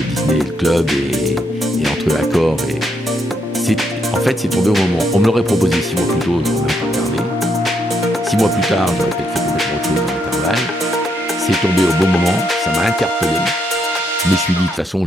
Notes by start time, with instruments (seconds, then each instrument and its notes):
Already playing: analog synth pad A#2 A#3 C4 D4 F4, analog synth lead C5, riser
0.04 synth arpeggio sound F3
0.16 synth arpeggio sound F3, synth pluck A#3 D4 C5, open hi-hat, cabasa
0.28 synth pluck A#3 D4 C5, synth arpeggio sound C4, cabasa
0.40 analog synth lead A4, kick, cabasa
0.65 synth pluck A#3 D4 A#4, open hi-hat, cabasa
0.77 cabasa
0.88 kick, clap, cabasa
1.13 synth pluck A#3 D4 D5, analog synth lead A4, open hi-hat, cabasa
1.26 cabasa
1.37 synth arpeggio sound F4, kick, cabasa
1.49 synth arpeggio sound A#3
1.61 synth pluck A#3 D4 C5, synth arpeggio sound A#3, open hi-hat, cabasa
1.74 synth arpeggio sound A#3, cabasa
1.85 synth arpeggio sound F4, analog synth lead A4, kick, clap, cabasa
1.98 synth arpeggio sound A#3
2.10 synth pluck A#3 D4 C5, synth arpeggio sound A#3, open hi-hat, cabasa
2.22 synth pluck A#3 D4 C5, synth arpeggio sound D4, cabasa
2.34 kick, clap, cabasa
2.58 synth pluck A#3 D4 A#4, analog synth lead G4, open hi-hat, cabasa
2.70 cabasa
2.82 kick, clap, cabasa
3.07 synth pluck A#3 D4 D5, open hi-hat, cabasa
3.19 cabasa
3.31 synth arpeggio sound C5, analog synth lead D5, kick, cabasa
3.43 synth arpeggio sound F4
3.55 synth pluck A#3 D4 C5, synth arpeggio sound F4, open hi-hat, cabasa
3.67 synth arpeggio sound F4, cabasa
3.79 synth arpeggio sound C5, kick, clap, cabasa
3.91 synth arpeggio sound F4
4.03 synth pluck A#3 D4 C5, synth arpeggio sound F4, open hi-hat, cabasa
4.15 synth pluck A#3 D4 C5, synth arpeggio sound A#4, cabasa
4.27 analog synth lead A#4, kick, cabasa
4.51 synth pluck A#3 D4 A#4, open hi-hat, cabasa
4.64 cabasa
4.76 kick, clap, cabasa
5.00 synth pluck A#3 D4 D5, analog synth lead A#4, open hi-hat, cabasa
5.12 cabasa
5.24 synth arpeggio sound C5, kick, cabasa
5.37 synth arpeggio sound F4
5.48 synth pluck A#3 D4 C5, synth arpeggio sound F4, open hi-hat, cabasa
5.61 synth arpeggio sound F4, cabasa
5.72 analog synth lead G4, synth arpeggio sound A#4, kick, clap, cabasa
5.85 synth arpeggio sound F4
5.97 synth pluck A#3 D4 C5, synth arpeggio sound F4, open hi-hat, cabasa
6.09 synth pluck A#3 D4 C5, synth arpeggio sound G4, cabasa
6.21 kick, clap, cabasa
6.45 synth pluck A#3 D4 C5, analog synth lead G4, open hi-hat, cabasa
6.57 cabasa
6.69 kick, clap, cabasa
6.82 synth pluck A#3 D4 A#4
6.94 synth pluck A#3 D4 C5, open hi-hat, cabasa
7.05 cabasa
7.18 analog synth pad D#4 A#4, synth arpeggio sound A#4, analog synth lead F5, kick, cabasa
7.30 synth arpeggio sound D#4
7.41 synth pluck F3 D#4 A#4, synth arpeggio sound D#4, cross-stick, open hi-hat, cabasa
7.54 synth arpeggio sound D#4, cabasa
7.66 synth arpeggio sound A#4, kick, clap, cabasa
7.78 synth arpeggio sound D#4
7.90 synth pluck F3 D#4 A#4, synth arpeggio sound D#4, open hi-hat, cabasa
8.03 synth pluck F3 D#4 A#4, synth arpeggio sound A#4, cabasa
8.15 synth arpeggio sound A#4, analog synth lead F5, kick, cabasa
8.27 synth arpeggio sound D#4, cross-stick
8.39 synth pluck F3 D#4 A#4, synth arpeggio sound D#4, open hi-hat, cabasa
8.51 synth arpeggio sound D#4, cabasa
8.63 synth arpeggio sound A#4, kick, clap, cabasa
8.75 synth arpeggio sound D#4
8.87 synth pluck F3 D#4 A#4, synth arpeggio sound D#4, open hi-hat, cabasa
8.99 synth pluck F3 D#4 A#4, synth arpeggio sound A#4, cabasa
9.11 synth arpeggio sound A#4, analog synth lead F5, kick, cabasa
9.24 synth arpeggio sound D#4
9.36 synth pluck F3 D#4 A#4, synth arpeggio sound D#4, cross-stick, open hi-hat, cabasa
9.48 synth arpeggio sound D#4, cabasa
9.59 synth arpeggio sound A#4, kick, clap, cabasa
9.72 synth arpeggio sound D#4
9.84 synth pluck F3 D#4 A#4, synth arpeggio sound D#4, open hi-hat, cabasa
9.96 synth pluck F3 D#4 A#4, synth arpeggio sound A#4, cabasa
10.07 synth arpeggio sound A#4, analog synth lead F5, kick, clap, cabasa
10.20 synth arpeggio sound D#4
10.32 synth pluck F3 D#4 A#4, synth arpeggio sound D#4, open hi-hat, cabasa
10.44 synth arpeggio sound D#4, cabasa
10.56 synth arpeggio sound A#4, kick, clap, cabasa
10.69 synth arpeggio sound D#4, cross-stick
10.81 synth pluck F3 D#4 A#4, synth arpeggio sound D#4, open hi-hat, cabasa
10.93 synth pluck F3 D#4 A#4, synth arpeggio sound A#4, cross-stick, cabasa
11.05 synth arpeggio sound A#4, analog synth lead F5, kick, cabasa
11.17 synth arpeggio sound D#4
11.29 synth pluck F3 D#4 A#4, synth arpeggio sound D#4, cross-stick, open hi-hat, cabasa
11.41 synth arpeggio sound D#4, cabasa
11.53 synth arpeggio sound A#4, analog synth lead F5, kick, clap, cabasa
11.66 synth arpeggio sound D#4
11.77 synth pluck F3 D#4 A#4, synth arpeggio sound D#4, open hi-hat, cabasa
11.90 synth arpeggio sound D#4, cabasa
12.02 synth arpeggio sound A#4, analog synth lead F5, kick, cabasa
12.14 synth arpeggio sound D#4, cross-stick
12.26 synth pluck F3 D#4 A#4, synth arpeggio sound D#4, open hi-hat, cabasa
12.38 synth arpeggio sound D#4, cabasa
12.49 synth arpeggio sound A#4, analog synth lead F5, kick, clap, cabasa
12.62 synth arpeggio sound D#4
12.74 synth pluck F3 D#4 A#4, synth arpeggio sound D#4, open hi-hat, cabasa
12.87 synth arpeggio sound D#4, cabasa
12.98 synth pluck F3 D#4 A#4, synth arpeggio sound A#4, analog synth lead F5, kick, cabasa
13.11 synth arpeggio sound D#4
13.23 synth pluck F3 D#4 A#4, synth arpeggio sound A#4, analog synth lead F5, cross-stick, open hi-hat, cabasa
13.35 synth arpeggio sound D#4, cabasa
13.46 synth pluck F3 D#4 A#4, synth arpeggio sound A#4, analog synth lead F5, kick, clap, cabasa
13.59 synth arpeggio sound D#4
13.71 synth pluck F3 D#4 A#4, synth arpeggio sound A#4, analog synth lead F5, open hi-hat, cabasa
13.83 synth arpeggio sound D#4, cabasa
13.95 synth pluck F3 D#4 A#4, synth arpeggio sound A#4, analog synth lead F5, kick, clap, cabasa
14.08 synth arpeggio sound D#4
14.19 synth pluck F3 D#4 A#4, synth arpeggio sound A#4, analog synth lead F5, open hi-hat, cabasa
14.32 synth arpeggio sound D#4, cabasa
14.56 high tom
14.68 mid tom